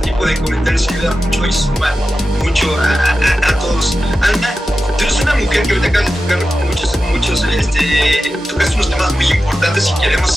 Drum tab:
CC |----------------|x---x---x---x---|x---x---x---x---|x---x---x---x---|
HH |x--xx---x-xxx-o-|x--xx---x-xxx-o-|x--xx---x-xxx-o-|x--xx---x-xxx-o-|
SD |-----r--o-r--r--|--------o-r--r-r|-----r--o-r--r--|--------o-r--r-r|
BD |o-----o---------|o-----o-------o-|o-----o---------|o-----o-------o-|

CC |x---x---x---x---|x---x---x---x---|
HH |x--xx---x-xxx-o-|x--xx---x-xxx-o-|
SD |-----r--o-r--r--|--------o-r--r-r|
BD |o-----o---------|o-----o-------o-|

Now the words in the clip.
tipo de comentarios ayuda mucho y suma mucho a, a, a todos Alma tú eres una mujer que ahorita acabas de tocar muchos, muchos, este, tocaste unos temas muy importantes y queremos